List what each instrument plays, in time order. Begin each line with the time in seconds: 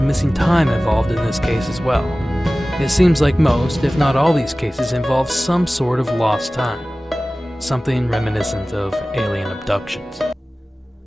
Already playing: upright piano B1 B2 F#3 C#4 D#4 B4, twelve-string acoustic guitar B2 F#3 C#4 D#4 F#4, harmonium D#3 B3 C#4 F#4, trumpet F#4, ukulele B4 C#5, five-string banjo D#5
0.14 upright bass F#2, upright piano F#3 C#4 D#4 C#5, twelve-string acoustic guitar C#4 D#4 F#4, ukulele C#5, floor tom
0.39 twelve-string acoustic guitar B2 F#3 C#4 D#4 F#4, upright piano F#3 C#4 D#4 B4, ukulele B4, five-string banjo C#5, kick, snare, clap, tambourine
0.65 upright piano F#3 C#4 D#4 B4, twelve-string acoustic guitar D#4 F#4, five-string banjo C#5, ukulele D#5
0.69 twelve-string acoustic guitar C#4
0.91 upright piano F#3 C#4 D#4 B4, twelve-string acoustic guitar F#3 C#4 D#4 F#4, ukulele B4, kick, floor tom
1.16 upright bass B1, upright piano F#3 C#4 D#4 B4, five-string banjo D#5, ukulele B5, clap, floor tom
1.42 upright bass B1, twelve-string acoustic guitar B2 F#3 C#4 D#4 F#4, upright piano F#3 C#4 D#4 B4, ukulele B4, five-string banjo F#5, kick, snare, clap, tambourine
1.68 upright piano F#3 C#4 D#4 B4, twelve-string acoustic guitar D#4 F#4, ukulele C#5
1.72 twelve-string acoustic guitar C#4
1.93 upright piano E2 E3 G#3 B3 E4 B4, upright bass E2, harmonium E3 G#3 B3 G#4, twelve-string acoustic guitar E3 B3 E4 G#4, trumpet G#4, ukulele G#4, five-string banjo E5, kick, floor tom
2.20 upright bass B1, upright piano G#3 B3 E4 B4, twelve-string acoustic guitar B3 E4 G#4, ukulele B4, floor tom
2.45 twelve-string acoustic guitar E3 B3 E4 G#4, upright piano G#3 B3 B4, ukulele G#4, five-string banjo C#5, kick, snare, clap, tambourine
2.71 upright piano G#3 B3 E4 B4, twelve-string acoustic guitar B3 E4 G#4, five-string banjo B4, ukulele E5
2.96 twelve-string acoustic guitar E3 B3 E4 G#4, upright piano G#3 B3 E4 B4, ukulele G#4, kick, floor tom
3.22 upright bass E2, upright piano G#3 B3 E4 B4, ukulele G#5, clap, floor tom
3.47 upright bass E2, twelve-string acoustic guitar E3 B3 E4 G#4, upright piano G#3 B3 E4 B4 B5, ukulele G#4, kick, snare, clap, tambourine
3.73 upright piano G#3 B3 E4 A#4, twelve-string acoustic guitar B3 E4 G#4, ukulele B4, snare
3.87 snare
4.00 twelve-string acoustic guitar E3 B3 E4 G#4, harmonium E3 G#3 B3 G#4, five-string banjo F#5
4.25 twelve-string acoustic guitar B3 E4 G#4, five-string banjo E5
4.53 twelve-string acoustic guitar E3 B3 E4 G#4
4.79 five-string banjo D#5
5.04 five-string banjo C#5
5.29 twelve-string acoustic guitar B3 E4 G#4, five-string banjo B4
5.55 twelve-string acoustic guitar E3 B3 E4 G#4
5.80 twelve-string acoustic guitar B3 E4 G#4
6.05 twelve-string acoustic guitar E3 B3 E4 G#4, five-string banjo D#5
6.30 twelve-string acoustic guitar B3 E4 G#4, five-string banjo C#5
6.56 twelve-string acoustic guitar E3 B3 E4 G#4, five-string banjo B4
7.12 five-string banjo E5
7.34 twelve-string acoustic guitar B3 E4 G#4
7.60 twelve-string acoustic guitar E3 B3 E4 G#4
7.85 twelve-string acoustic guitar B3 E4 G#4
8.11 twelve-string acoustic guitar B2 D#3 F#3 B3 C#4 F#4, harmonium D#3 C#4 F#4, five-string banjo F#5
8.37 twelve-string acoustic guitar F#3 B3 C#4 F#4, five-string banjo E5
8.63 twelve-string acoustic guitar F#3 B3 C#4 F#4
8.93 five-string banjo D#5
9.18 five-string banjo C#5
9.40 twelve-string acoustic guitar F#3 B3 C#4 F#4
9.45 five-string banjo B4
9.68 twelve-string acoustic guitar F#3 B3 C#4 F#4
9.93 twelve-string acoustic guitar F#3 B3 C#4 F#4
10.18 twelve-string acoustic guitar B2 D#3 F#3 B3 C#4 F#4, five-string banjo D#5